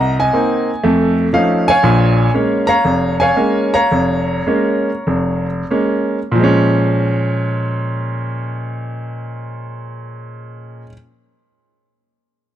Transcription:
0, 0, Header, 1, 2, 480
1, 0, Start_track
1, 0, Key_signature, -5, "minor"
1, 0, Tempo, 502513
1, 1753, Time_signature, 4, 2, 24, 8
1, 3212, Tempo, 551978
1, 4172, Tempo, 595829
1, 4652, Tempo, 657174
1, 5612, Tempo, 708383
1, 9796, End_track
2, 0, Start_track
2, 0, Title_t, "Grand piano"
2, 0, Program_c, 0, 0
2, 0, Note_on_c, 0, 36, 68
2, 0, Note_on_c, 0, 75, 63
2, 0, Note_on_c, 0, 78, 64
2, 0, Note_on_c, 0, 82, 95
2, 156, Note_off_c, 0, 82, 0
2, 177, Note_off_c, 0, 75, 0
2, 188, Note_on_c, 0, 80, 92
2, 191, Note_on_c, 0, 75, 59
2, 260, Note_off_c, 0, 36, 0
2, 318, Note_on_c, 0, 58, 57
2, 320, Note_on_c, 0, 60, 49
2, 326, Note_on_c, 0, 63, 61
2, 658, Note_off_c, 0, 58, 0
2, 659, Note_off_c, 0, 60, 0
2, 662, Note_off_c, 0, 63, 0
2, 771, Note_off_c, 0, 78, 0
2, 798, Note_on_c, 0, 57, 75
2, 804, Note_on_c, 0, 41, 79
2, 1092, Note_off_c, 0, 80, 0
2, 1093, Note_off_c, 0, 75, 0
2, 1213, Note_off_c, 0, 57, 0
2, 1216, Note_off_c, 0, 41, 0
2, 1269, Note_on_c, 0, 53, 56
2, 1276, Note_on_c, 0, 57, 49
2, 1278, Note_on_c, 0, 61, 49
2, 1278, Note_on_c, 0, 77, 88
2, 1282, Note_on_c, 0, 63, 57
2, 1575, Note_off_c, 0, 77, 0
2, 1604, Note_on_c, 0, 80, 123
2, 1608, Note_off_c, 0, 53, 0
2, 1612, Note_off_c, 0, 57, 0
2, 1613, Note_off_c, 0, 61, 0
2, 1615, Note_off_c, 0, 63, 0
2, 1622, Note_on_c, 0, 73, 80
2, 1627, Note_on_c, 0, 77, 71
2, 1750, Note_on_c, 0, 34, 75
2, 1755, Note_on_c, 0, 46, 79
2, 2166, Note_off_c, 0, 34, 0
2, 2168, Note_off_c, 0, 46, 0
2, 2195, Note_off_c, 0, 80, 0
2, 2235, Note_on_c, 0, 56, 55
2, 2238, Note_on_c, 0, 58, 50
2, 2244, Note_on_c, 0, 61, 61
2, 2529, Note_off_c, 0, 73, 0
2, 2531, Note_off_c, 0, 77, 0
2, 2551, Note_on_c, 0, 82, 102
2, 2567, Note_on_c, 0, 73, 69
2, 2568, Note_on_c, 0, 77, 79
2, 2573, Note_off_c, 0, 56, 0
2, 2575, Note_off_c, 0, 58, 0
2, 2578, Note_off_c, 0, 61, 0
2, 2717, Note_on_c, 0, 29, 69
2, 3012, Note_off_c, 0, 82, 0
2, 3055, Note_off_c, 0, 77, 0
2, 3055, Note_on_c, 0, 80, 99
2, 3057, Note_off_c, 0, 73, 0
2, 3070, Note_on_c, 0, 77, 68
2, 3071, Note_on_c, 0, 73, 70
2, 3149, Note_off_c, 0, 29, 0
2, 3212, Note_on_c, 0, 56, 58
2, 3217, Note_on_c, 0, 58, 50
2, 3218, Note_on_c, 0, 61, 60
2, 3532, Note_off_c, 0, 73, 0
2, 3537, Note_off_c, 0, 77, 0
2, 3538, Note_on_c, 0, 82, 101
2, 3542, Note_off_c, 0, 56, 0
2, 3544, Note_off_c, 0, 80, 0
2, 3545, Note_off_c, 0, 58, 0
2, 3545, Note_off_c, 0, 61, 0
2, 3545, Note_on_c, 0, 73, 70
2, 3550, Note_on_c, 0, 77, 67
2, 3691, Note_on_c, 0, 29, 72
2, 4113, Note_off_c, 0, 29, 0
2, 4172, Note_on_c, 0, 56, 60
2, 4180, Note_on_c, 0, 58, 53
2, 4180, Note_on_c, 0, 61, 63
2, 4508, Note_off_c, 0, 56, 0
2, 4512, Note_off_c, 0, 58, 0
2, 4512, Note_off_c, 0, 61, 0
2, 4657, Note_on_c, 0, 29, 73
2, 4936, Note_off_c, 0, 82, 0
2, 4939, Note_off_c, 0, 73, 0
2, 4941, Note_off_c, 0, 77, 0
2, 5057, Note_off_c, 0, 29, 0
2, 5121, Note_on_c, 0, 56, 52
2, 5122, Note_on_c, 0, 58, 50
2, 5127, Note_on_c, 0, 61, 60
2, 5465, Note_off_c, 0, 56, 0
2, 5466, Note_off_c, 0, 58, 0
2, 5468, Note_off_c, 0, 61, 0
2, 5568, Note_on_c, 0, 46, 72
2, 5596, Note_on_c, 0, 53, 69
2, 5625, Note_on_c, 0, 56, 65
2, 5652, Note_on_c, 0, 61, 83
2, 8616, Note_off_c, 0, 46, 0
2, 8642, Note_off_c, 0, 53, 0
2, 8670, Note_off_c, 0, 56, 0
2, 8697, Note_off_c, 0, 61, 0
2, 9796, End_track
0, 0, End_of_file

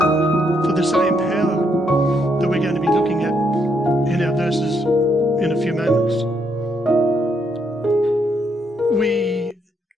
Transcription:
0, 0, Header, 1, 2, 480
1, 0, Start_track
1, 0, Tempo, 631579
1, 8, Time_signature, 6, 3, 24, 8
1, 1928, Tempo, 666667
1, 5288, Tempo, 635593
1, 7028, End_track
2, 0, Start_track
2, 0, Title_t, "Felt piano"
2, 0, Program_c, 0, 0
2, 0, Control_c, 0, 64, 127
2, 0, Note_on_c, 0, 54, 52
2, 5, Note_on_c, 0, 87, 92
2, 10, Note_on_c, 0, 75, 65
2, 14, Note_on_c, 0, 39, 67
2, 19, Control_c, 0, 64, 0
2, 86, Note_off_c, 0, 54, 0
2, 138, Note_on_c, 0, 65, 50
2, 145, Control_c, 0, 64, 127
2, 252, Note_on_c, 0, 54, 52
2, 321, Note_off_c, 0, 65, 0
2, 359, Note_on_c, 0, 65, 57
2, 438, Note_off_c, 0, 54, 0
2, 479, Note_on_c, 0, 63, 43
2, 552, Note_off_c, 0, 65, 0
2, 595, Note_on_c, 0, 65, 50
2, 600, Note_off_c, 0, 63, 0
2, 693, Note_off_c, 0, 75, 0
2, 714, Note_on_c, 0, 85, 84
2, 720, Note_off_c, 0, 87, 0
2, 721, Note_on_c, 0, 73, 68
2, 727, Note_on_c, 0, 63, 55
2, 791, Note_off_c, 0, 65, 0
2, 841, Note_on_c, 0, 54, 48
2, 916, Note_off_c, 0, 63, 0
2, 945, Note_off_c, 0, 73, 0
2, 958, Note_off_c, 0, 85, 0
2, 970, Note_on_c, 0, 56, 44
2, 1033, Note_off_c, 0, 54, 0
2, 1086, Note_off_c, 0, 56, 0
2, 1086, Note_on_c, 0, 54, 47
2, 1193, Note_on_c, 0, 65, 51
2, 1275, Note_off_c, 0, 54, 0
2, 1319, Note_on_c, 0, 54, 49
2, 1388, Note_off_c, 0, 65, 0
2, 1413, Note_off_c, 0, 39, 0
2, 1427, Note_on_c, 0, 85, 77
2, 1436, Note_on_c, 0, 73, 66
2, 1438, Note_on_c, 0, 37, 59
2, 1439, Note_off_c, 0, 54, 0
2, 1452, Control_c, 0, 64, 0
2, 1565, Note_on_c, 0, 65, 44
2, 1574, Control_c, 0, 64, 127
2, 1686, Note_on_c, 0, 56, 46
2, 1757, Note_off_c, 0, 65, 0
2, 1812, Note_on_c, 0, 65, 46
2, 1881, Note_off_c, 0, 56, 0
2, 1940, Note_on_c, 0, 63, 39
2, 2002, Note_off_c, 0, 65, 0
2, 2049, Note_on_c, 0, 65, 40
2, 2052, Note_off_c, 0, 63, 0
2, 2132, Note_off_c, 0, 73, 0
2, 2157, Note_off_c, 0, 85, 0
2, 2166, Note_on_c, 0, 80, 76
2, 2173, Note_on_c, 0, 68, 55
2, 2176, Note_on_c, 0, 63, 45
2, 2235, Note_off_c, 0, 65, 0
2, 2287, Note_on_c, 0, 56, 41
2, 2357, Note_off_c, 0, 63, 0
2, 2410, Note_on_c, 0, 58, 36
2, 2472, Note_off_c, 0, 56, 0
2, 2521, Note_off_c, 0, 58, 0
2, 2530, Note_on_c, 0, 56, 34
2, 2651, Note_on_c, 0, 65, 43
2, 2713, Note_off_c, 0, 56, 0
2, 2778, Note_on_c, 0, 56, 38
2, 2835, Note_off_c, 0, 65, 0
2, 2846, Note_off_c, 0, 37, 0
2, 2852, Note_off_c, 0, 68, 0
2, 2877, Note_off_c, 0, 80, 0
2, 2878, Note_on_c, 0, 77, 56
2, 2881, Note_on_c, 0, 65, 44
2, 2886, Note_on_c, 0, 37, 42
2, 2887, Control_c, 0, 64, 0
2, 2961, Note_off_c, 0, 56, 0
2, 2995, Note_off_c, 0, 65, 0
2, 3006, Note_on_c, 0, 65, 34
2, 3009, Control_c, 0, 64, 127
2, 3124, Note_on_c, 0, 56, 41
2, 3198, Note_off_c, 0, 65, 0
2, 3247, Note_on_c, 0, 65, 37
2, 3317, Note_off_c, 0, 56, 0
2, 3363, Note_on_c, 0, 63, 36
2, 3437, Note_off_c, 0, 65, 0
2, 3482, Note_off_c, 0, 63, 0
2, 3492, Note_on_c, 0, 65, 34
2, 3596, Note_on_c, 0, 70, 68
2, 3611, Note_on_c, 0, 63, 44
2, 3679, Note_off_c, 0, 65, 0
2, 3722, Note_on_c, 0, 56, 34
2, 3799, Note_off_c, 0, 63, 0
2, 3845, Note_on_c, 0, 58, 33
2, 3917, Note_off_c, 0, 56, 0
2, 3967, Note_off_c, 0, 58, 0
2, 3973, Note_on_c, 0, 56, 31
2, 4091, Note_off_c, 0, 77, 0
2, 4095, Note_on_c, 0, 65, 40
2, 4168, Note_off_c, 0, 56, 0
2, 4220, Note_on_c, 0, 56, 35
2, 4288, Note_off_c, 0, 65, 0
2, 4310, Note_off_c, 0, 37, 0
2, 4328, Note_on_c, 0, 73, 85
2, 4331, Note_off_c, 0, 70, 0
2, 4337, Note_off_c, 0, 56, 0
2, 4339, Note_on_c, 0, 46, 53
2, 4348, Control_c, 0, 64, 0
2, 4452, Control_c, 0, 64, 127
2, 5031, Note_off_c, 0, 46, 0
2, 5039, Note_on_c, 0, 75, 71
2, 5047, Note_off_c, 0, 73, 0
2, 5052, Note_on_c, 0, 58, 46
2, 5057, Note_on_c, 0, 63, 42
2, 5060, Note_on_c, 0, 65, 46
2, 5768, Note_off_c, 0, 75, 0
2, 5770, Note_on_c, 0, 68, 69
2, 5789, Control_c, 0, 64, 0
2, 5896, Control_c, 0, 64, 127
2, 6483, Note_on_c, 0, 70, 66
2, 6490, Note_off_c, 0, 68, 0
2, 7028, Note_off_c, 0, 58, 0
2, 7028, Note_off_c, 0, 63, 0
2, 7028, Note_off_c, 0, 65, 0
2, 7028, Note_off_c, 0, 70, 0
2, 7028, End_track
0, 0, End_of_file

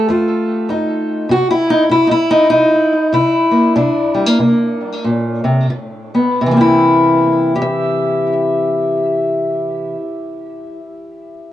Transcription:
0, 0, Header, 1, 2, 480
1, 0, Start_track
1, 0, Tempo, 604839
1, 1032, Time_signature, 4, 2, 24, 8
1, 2480, Tempo, 641026
1, 3920, Tempo, 685714
1, 4880, Tempo, 709220
1, 8332, End_track
2, 0, Start_track
2, 0, Title_t, "Steel-string acoustic guitar"
2, 0, Program_c, 0, 25
2, 0, Note_on_c, 0, 57, 47
2, 67, Note_on_c, 0, 41, 66
2, 77, Note_on_c, 0, 65, 43
2, 513, Note_off_c, 0, 41, 0
2, 547, Note_on_c, 0, 41, 68
2, 555, Note_on_c, 0, 63, 46
2, 990, Note_off_c, 0, 41, 0
2, 1009, Note_off_c, 0, 57, 0
2, 1009, Note_off_c, 0, 63, 0
2, 1009, Note_off_c, 0, 65, 0
2, 1026, Note_on_c, 0, 48, 74
2, 1043, Note_on_c, 0, 66, 103
2, 1192, Note_off_c, 0, 66, 0
2, 1195, Note_on_c, 0, 64, 94
2, 1351, Note_on_c, 0, 63, 94
2, 1446, Note_off_c, 0, 63, 0
2, 1470, Note_off_c, 0, 48, 0
2, 1504, Note_on_c, 0, 48, 73
2, 1509, Note_off_c, 0, 64, 0
2, 1519, Note_on_c, 0, 64, 99
2, 1643, Note_on_c, 0, 63, 68
2, 1663, Note_off_c, 0, 63, 0
2, 1667, Note_off_c, 0, 64, 0
2, 1676, Note_on_c, 0, 64, 99
2, 1829, Note_on_c, 0, 63, 97
2, 1951, Note_off_c, 0, 48, 0
2, 1972, Note_off_c, 0, 63, 0
2, 1981, Note_on_c, 0, 63, 99
2, 1993, Note_on_c, 0, 48, 66
2, 2320, Note_off_c, 0, 64, 0
2, 2443, Note_off_c, 0, 48, 0
2, 2475, Note_off_c, 0, 63, 0
2, 2480, Note_on_c, 0, 48, 68
2, 2488, Note_on_c, 0, 64, 86
2, 2770, Note_on_c, 0, 58, 48
2, 2912, Note_off_c, 0, 48, 0
2, 2929, Note_off_c, 0, 58, 0
2, 2953, Note_on_c, 0, 62, 72
2, 2954, Note_on_c, 0, 48, 77
2, 3243, Note_on_c, 0, 55, 47
2, 3331, Note_off_c, 0, 55, 0
2, 3331, Note_on_c, 0, 58, 43
2, 3393, Note_off_c, 0, 48, 0
2, 3425, Note_off_c, 0, 58, 0
2, 3426, Note_on_c, 0, 48, 74
2, 3432, Note_off_c, 0, 64, 0
2, 3434, Note_on_c, 0, 58, 52
2, 3880, Note_off_c, 0, 48, 0
2, 3917, Note_on_c, 0, 46, 56
2, 4192, Note_off_c, 0, 46, 0
2, 4195, Note_on_c, 0, 48, 63
2, 4372, Note_off_c, 0, 58, 0
2, 4374, Note_off_c, 0, 48, 0
2, 4377, Note_on_c, 0, 49, 68
2, 4394, Note_off_c, 0, 62, 0
2, 4688, Note_on_c, 0, 59, 59
2, 4834, Note_off_c, 0, 49, 0
2, 4857, Note_off_c, 0, 59, 0
2, 4874, Note_on_c, 0, 48, 69
2, 4909, Note_on_c, 0, 52, 65
2, 4943, Note_on_c, 0, 58, 60
2, 4979, Note_on_c, 0, 60, 57
2, 5007, Note_on_c, 0, 64, 78
2, 5631, Note_off_c, 0, 64, 0
2, 5646, Note_off_c, 0, 58, 0
2, 5648, Note_on_c, 0, 67, 70
2, 5690, Note_on_c, 0, 76, 74
2, 7243, Note_off_c, 0, 48, 0
2, 7278, Note_off_c, 0, 52, 0
2, 7348, Note_off_c, 0, 60, 0
2, 7813, Note_off_c, 0, 67, 0
2, 7834, Note_off_c, 0, 76, 0
2, 8332, End_track
0, 0, End_of_file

